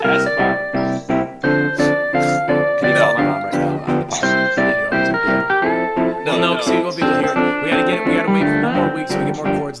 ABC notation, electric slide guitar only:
X:1
M:4/4
L:1/8
Q:"Swing" 1/4=172
K:F
V:1 name="Electric slide guitar"
B d4 z3 | c2 d2 f2 d2 | d2 f4 z2 | c2 d2 c B2 G |
A6- A z | C C D2 C A,2 G, | A, C4 z3 |]